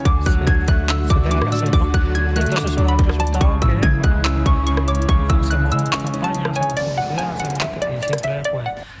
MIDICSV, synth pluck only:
0, 0, Header, 1, 2, 480
1, 0, Start_track
1, 0, Tempo, 419580
1, 59, Time_signature, 4, 2, 24, 8
1, 10104, End_track
2, 0, Start_track
2, 0, Title_t, "Synth pluck"
2, 0, Program_c, 0, 84
2, 61, Note_on_c, 0, 86, 87
2, 269, Note_off_c, 0, 86, 0
2, 300, Note_on_c, 0, 90, 82
2, 509, Note_off_c, 0, 90, 0
2, 533, Note_on_c, 0, 92, 85
2, 745, Note_off_c, 0, 92, 0
2, 784, Note_on_c, 0, 90, 77
2, 991, Note_off_c, 0, 90, 0
2, 1028, Note_on_c, 0, 88, 78
2, 1233, Note_off_c, 0, 88, 0
2, 1259, Note_on_c, 0, 86, 82
2, 1468, Note_off_c, 0, 86, 0
2, 1501, Note_on_c, 0, 86, 82
2, 1709, Note_off_c, 0, 86, 0
2, 1742, Note_on_c, 0, 88, 77
2, 1950, Note_off_c, 0, 88, 0
2, 1985, Note_on_c, 0, 86, 92
2, 2191, Note_off_c, 0, 86, 0
2, 2222, Note_on_c, 0, 90, 85
2, 2430, Note_off_c, 0, 90, 0
2, 2458, Note_on_c, 0, 92, 91
2, 2668, Note_off_c, 0, 92, 0
2, 2702, Note_on_c, 0, 90, 80
2, 2910, Note_off_c, 0, 90, 0
2, 2934, Note_on_c, 0, 86, 82
2, 3275, Note_off_c, 0, 86, 0
2, 3301, Note_on_c, 0, 83, 80
2, 3639, Note_off_c, 0, 83, 0
2, 3658, Note_on_c, 0, 81, 88
2, 3868, Note_off_c, 0, 81, 0
2, 3897, Note_on_c, 0, 85, 84
2, 4107, Note_off_c, 0, 85, 0
2, 4138, Note_on_c, 0, 88, 84
2, 4348, Note_off_c, 0, 88, 0
2, 4375, Note_on_c, 0, 92, 89
2, 4586, Note_off_c, 0, 92, 0
2, 4618, Note_on_c, 0, 90, 83
2, 4828, Note_off_c, 0, 90, 0
2, 4858, Note_on_c, 0, 88, 85
2, 5068, Note_off_c, 0, 88, 0
2, 5106, Note_on_c, 0, 85, 82
2, 5312, Note_off_c, 0, 85, 0
2, 5337, Note_on_c, 0, 85, 95
2, 5547, Note_off_c, 0, 85, 0
2, 5585, Note_on_c, 0, 86, 89
2, 5792, Note_off_c, 0, 86, 0
2, 5817, Note_on_c, 0, 85, 97
2, 6027, Note_off_c, 0, 85, 0
2, 6057, Note_on_c, 0, 88, 80
2, 6267, Note_off_c, 0, 88, 0
2, 6297, Note_on_c, 0, 90, 91
2, 6507, Note_off_c, 0, 90, 0
2, 6541, Note_on_c, 0, 88, 83
2, 6750, Note_off_c, 0, 88, 0
2, 6773, Note_on_c, 0, 85, 81
2, 7115, Note_off_c, 0, 85, 0
2, 7138, Note_on_c, 0, 81, 83
2, 7477, Note_off_c, 0, 81, 0
2, 7504, Note_on_c, 0, 80, 74
2, 7711, Note_off_c, 0, 80, 0
2, 7742, Note_on_c, 0, 74, 84
2, 7950, Note_off_c, 0, 74, 0
2, 7980, Note_on_c, 0, 78, 84
2, 8189, Note_off_c, 0, 78, 0
2, 8211, Note_on_c, 0, 80, 83
2, 8424, Note_off_c, 0, 80, 0
2, 8464, Note_on_c, 0, 78, 74
2, 8671, Note_off_c, 0, 78, 0
2, 8708, Note_on_c, 0, 76, 75
2, 8914, Note_off_c, 0, 76, 0
2, 8942, Note_on_c, 0, 74, 82
2, 9150, Note_off_c, 0, 74, 0
2, 9182, Note_on_c, 0, 74, 84
2, 9390, Note_off_c, 0, 74, 0
2, 9424, Note_on_c, 0, 76, 77
2, 9631, Note_off_c, 0, 76, 0
2, 9669, Note_on_c, 0, 74, 88
2, 9874, Note_off_c, 0, 74, 0
2, 9905, Note_on_c, 0, 78, 83
2, 10104, Note_off_c, 0, 78, 0
2, 10104, End_track
0, 0, End_of_file